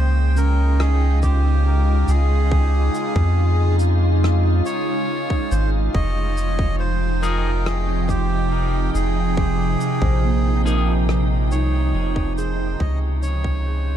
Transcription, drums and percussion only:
0.37 shaker medium
0.80 cross-stick loud
1.23 kick medium
1.23 shaker medium
2.08 shaker medium
2.52 kick loud
2.95 shaker medium
3.16 kick loud
3.80 shaker medium
4.24 cross-stick loud
4.66 shaker medium
5.30 kick loud
5.52 shaker medium
5.95 kick loud
6.38 shaker medium
6.59 kick loud
7.23 shaker medium
7.66 cross-stick loud
8.09 kick medium
8.09 shaker medium
8.95 shaker medium
9.37 kick loud
9.81 shaker medium
10.02 kick loud
10.67 shaker medium
11.09 cross-stick medium
11.52 shaker medium
12.16 kick loud
12.38 shaker medium
12.80 kick loud
13.23 shaker medium
13.44 kick loud

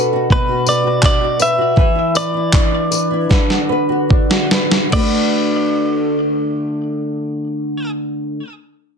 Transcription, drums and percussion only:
0.30 kick loud
0.67 tambourine medium
1.03 kick loud
1.03 clap loud
1.40 tambourine medium
1.77 kick loud
2.15 tambourine medium
2.53 kick loud
2.53 clap loud
2.92 tambourine medium
3.31 kick loud
3.31 snare medium
3.50 snare medium
4.10 kick loud
4.31 snare medium
4.51 snare loud
4.71 snare loud
4.92 kick loud
4.92 crash medium

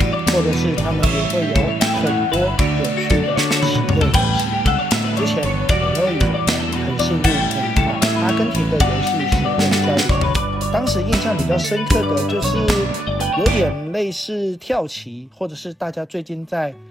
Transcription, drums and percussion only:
0.00 kick medium
0.00 ride medium
0.27 snare loud
0.27 ride loud
0.53 ride medium
0.78 ride medium
1.03 kick loud
1.03 crash loud
1.30 ride medium
1.55 kick medium
1.55 ride medium
1.81 snare loud
1.81 ride medium
2.07 ride medium
2.33 ride medium
2.59 kick loud
2.59 ride loud
2.84 ride medium
3.10 kick medium
3.10 ride medium
3.37 snare medium
3.51 snare medium
3.63 high tom medium
3.75 mid tom medium
3.89 mid tom loud
4.01 floor tom loud
4.13 kick loud
4.13 crash loud
4.39 ride medium
4.66 kick medium
4.66 ride medium
4.91 snare loud
4.91 ride loud
5.17 ride medium
5.43 ride medium
5.69 kick loud
5.69 ride medium
5.95 ride medium
6.20 kick medium
6.20 ride medium
6.47 snare loud
6.47 ride medium
6.72 ride medium
6.99 ride medium
7.24 kick loud
7.24 crash loud
7.51 ride medium
7.76 kick medium
7.76 ride medium
8.02 snare loud
8.02 ride loud
8.29 ride medium
8.55 ride medium
8.80 kick loud
8.80 ride loud
9.07 ride medium
9.32 kick medium
9.32 ride medium
9.59 snare medium
9.71 snare medium
9.97 snare medium
10.09 kick medium
10.21 floor tom medium
10.35 kick loud
10.35 closed hi-hat medium
10.61 closed hi-hat medium
10.87 closed hi-hat medium
11.12 kick medium
11.12 snare loud
11.12 closed hi-hat medium
11.39 closed hi-hat medium
11.65 closed hi-hat medium
11.90 kick loud
11.90 closed hi-hat loud
12.17 closed hi-hat medium
12.42 closed hi-hat medium
12.68 kick medium
12.68 snare loud
12.68 closed hi-hat loud
12.94 closed hi-hat medium
13.20 closed hi-hat medium
13.46 kick loud
13.46 crash medium

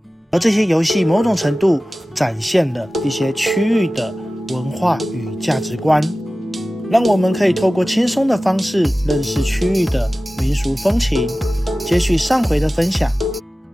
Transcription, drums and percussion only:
0.90 open hi-hat medium
1.41 open hi-hat medium
1.92 open hi-hat medium
2.44 open hi-hat medium
2.95 open hi-hat medium
3.46 open hi-hat medium
3.97 open hi-hat medium
4.49 open hi-hat medium
5.00 open hi-hat medium
5.51 open hi-hat medium
6.03 open hi-hat medium
6.54 open hi-hat medium
7.05 open hi-hat medium
7.56 open hi-hat medium
8.08 open hi-hat medium
8.59 open hi-hat medium
8.85 kick loud
8.85 tambourine medium
8.98 tambourine soft
9.10 open hi-hat medium
9.23 tambourine medium
9.36 kick loud
9.36 tambourine medium
9.50 tambourine soft
9.62 open hi-hat medium
9.75 tambourine medium
9.87 kick loud
9.87 tambourine medium
10.00 tambourine soft
10.13 open hi-hat medium
10.26 tambourine medium
10.38 kick loud
10.38 tambourine medium
10.52 tambourine soft
10.64 open hi-hat medium
10.77 tambourine medium
10.90 kick loud
11.03 tambourine soft
11.15 open hi-hat medium
11.28 tambourine medium
11.41 kick loud
11.41 tambourine medium
11.54 tambourine soft
11.67 open hi-hat medium
11.80 tambourine medium
11.92 kick loud
11.92 tambourine medium
12.06 tambourine soft
12.18 open hi-hat medium
12.31 tambourine medium
12.43 kick loud
12.43 tambourine medium
12.56 tambourine soft
12.69 open hi-hat medium
12.82 tambourine medium
12.95 kick loud
12.95 tambourine medium
13.08 tambourine soft
13.20 open hi-hat medium
13.34 tambourine medium

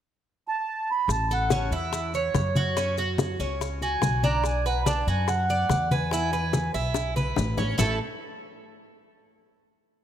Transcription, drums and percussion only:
1.09 high bongo medium
1.09 high conga soft
1.09 maracas medium
1.30 high conga soft
1.30 maracas soft
1.50 high bongo medium
1.50 high conga medium
1.50 maracas medium
1.72 high conga soft
1.72 maracas soft
1.93 high bongo medium
1.93 high conga soft
1.93 maracas medium
2.14 high conga soft
2.14 maracas soft
2.35 high bongo medium
2.35 low bongo medium
2.35 high conga medium
2.35 maracas medium
2.55 high conga medium
2.55 maracas soft
2.76 high bongo medium
2.76 high conga soft
2.76 maracas medium
2.98 high bongo soft
2.98 high conga soft
2.98 maracas soft
3.18 high bongo medium
3.18 high conga medium
3.18 maracas medium
3.40 high bongo soft
3.40 high conga soft
3.40 maracas soft
3.60 high bongo medium
3.60 high conga soft
3.60 maracas medium
3.81 high bongo soft
3.81 high conga soft
3.81 maracas soft
4.02 high bongo medium
4.02 low bongo medium
4.02 high conga medium
4.02 maracas medium
4.23 high conga medium
4.23 maracas soft
4.44 high bongo medium
4.44 high conga soft
4.44 maracas medium
4.65 high conga soft
4.65 maracas soft
4.86 high bongo medium
4.86 high conga medium
4.86 maracas medium
5.08 high conga soft
5.08 maracas soft
5.28 high bongo medium
5.28 high conga soft
5.28 maracas medium
5.50 high conga soft
5.50 maracas soft
5.70 high bongo medium
5.70 low bongo medium
5.70 high conga medium
5.70 maracas medium
5.91 high conga medium
5.91 maracas soft
6.11 high bongo medium
6.11 high conga soft
6.11 maracas medium
6.33 high bongo soft
6.33 high conga soft
6.33 maracas soft
6.53 high bongo medium
6.53 high conga medium
6.53 maracas medium
6.74 high bongo soft
6.74 high conga soft
6.74 maracas soft
6.94 high bongo medium
6.94 high conga soft
6.94 maracas medium
7.17 high conga medium
7.17 maracas soft
7.36 low bongo medium
7.36 low conga medium
7.36 maracas medium
7.57 low bongo medium
7.57 low conga medium
7.57 maracas soft
7.79 low bongo medium
7.79 low conga medium
7.79 maracas medium

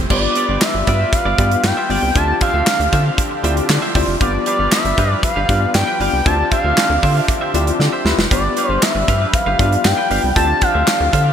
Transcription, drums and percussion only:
0.10 kick loud
0.10 crash loud
0.35 closed hi-hat medium
0.61 snare loud
0.61 clap loud
0.61 closed hi-hat medium
0.87 kick medium
0.87 closed hi-hat medium
1.13 kick loud
1.13 closed hi-hat loud
1.38 kick loud
1.38 closed hi-hat medium
1.51 closed hi-hat medium
1.64 snare loud
1.64 clap medium
1.64 closed hi-hat loud
1.90 open hi-hat medium
2.15 kick loud
2.15 closed hi-hat loud
2.41 kick loud
2.41 closed hi-hat medium
2.67 snare loud
2.67 clap loud
2.67 closed hi-hat medium
2.80 closed hi-hat medium
2.93 kick medium
2.93 closed hi-hat medium
3.18 kick loud
3.18 closed hi-hat medium
3.44 closed hi-hat medium
3.57 closed hi-hat medium
3.69 snare loud
3.69 clap medium
3.69 closed hi-hat loud
3.95 kick medium
3.95 open hi-hat medium
4.21 kick loud
4.21 closed hi-hat loud
4.46 closed hi-hat medium
4.72 snare loud
4.72 clap loud
4.72 closed hi-hat medium
4.85 closed hi-hat soft
4.98 kick medium
4.98 closed hi-hat medium
5.23 kick loud
5.23 closed hi-hat medium
5.49 kick loud
5.49 closed hi-hat medium
5.74 snare loud
5.74 clap medium
5.74 closed hi-hat loud
6.01 open hi-hat medium
6.26 kick loud
6.26 closed hi-hat loud
6.51 kick medium
6.51 closed hi-hat medium
6.78 snare loud
6.78 clap loud
6.78 closed hi-hat medium
7.03 kick medium
7.03 open hi-hat medium
7.28 kick loud
7.28 closed hi-hat medium
7.54 closed hi-hat medium
7.67 closed hi-hat medium
7.80 snare medium
8.06 snare medium
8.19 snare loud
8.31 kick loud
8.31 closed hi-hat loud
8.57 closed hi-hat medium
8.83 snare loud
8.83 clap loud
8.83 closed hi-hat medium
9.08 kick medium
9.08 closed hi-hat medium
9.34 kick loud
9.34 closed hi-hat medium
9.59 kick loud
9.59 closed hi-hat medium
9.72 closed hi-hat medium
9.85 snare loud
9.85 clap medium
9.85 closed hi-hat loud
10.11 open hi-hat medium
10.36 kick loud
10.36 closed hi-hat medium
10.61 kick medium
10.61 closed hi-hat medium
10.87 snare loud
10.87 clap loud
10.87 closed hi-hat medium
11.13 kick medium
11.13 closed hi-hat medium

